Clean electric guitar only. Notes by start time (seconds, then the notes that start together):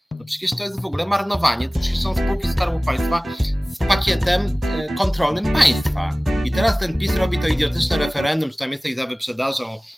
2.16 B3 E4 G4
2.43 B3 E4 G4
2.98 B3 E4 G4
3.25 B3 E4 G4
3.81 B3 E4 G4
4.07 B3 E4 G4
4.62 B3 E4 G4
4.88 B3 E4 G4
5.44 A3 D4 F#4
5.70 A3 D4 F#4
6.26 A3 D4 F#4
6.53 A3 D4 F#4
7.08 A3 D4 F#4
7.34 A3 D4 F#4
7.91 A3 D4 F#4
8.17 A3 D4 F#4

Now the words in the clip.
No przecież to jest w ogóle marnowanie, to przecież są spółki Skarbu Państwa z pakietem y, kontrolnym państwa. I teraz ten PiS robi to idiotyczne referendum, czy tam jesteś za wyprzedażą